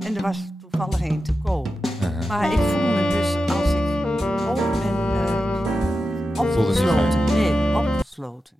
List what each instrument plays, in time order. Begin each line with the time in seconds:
0.01 snare
0.19 high tom
0.74 mid tom
0.91 kick, hi-hat pedal
1.10 mid tom
1.29 kick
1.47 kick
1.65 floor tom
1.84 snare
2.02 floor tom, hi-hat pedal
2.21 snare
2.39 trombone G3, floor tom
2.43 tenor saxophone D#4
2.55 upright bass G2, trombone F3, upright piano A#3 D4 F4 A4, tenor saxophone D4, kick, crash
3.10 upright bass F2, closed hi-hat
3.47 trombone F3, tenor saxophone D4, snare, ride
3.65 upright bass D2
4.03 trombone D3, tenor saxophone A#3
4.18 upright bass E2, trombone A#2, tenor saxophone G3, cross-stick, closed hi-hat
4.37 snare
4.55 trombone A#2, upright piano A#3 C#4 E4 A#4, snare, open hi-hat
4.60 tenor saxophone G3
4.73 upright bass A1, kick, snare, open hi-hat
5.11 kick
5.27 closed hi-hat
5.65 upright piano A#3 C#4 E4 G4, open hi-hat
5.81 upright bass E2, kick, open hi-hat
6.35 trombone C#3, tenor saxophone A#3, cross-stick, closed hi-hat
6.54 upright bass G2
6.73 upright bass E2, trombone F3, tenor saxophone C4, open hi-hat
6.90 upright bass D2, upright piano A3 C4 D4 F4, kick, open hi-hat
7.27 trombone F3, tenor saxophone D4, snare, ride
7.84 trombone F3, tenor saxophone C4
7.99 upright bass A1, kick, open hi-hat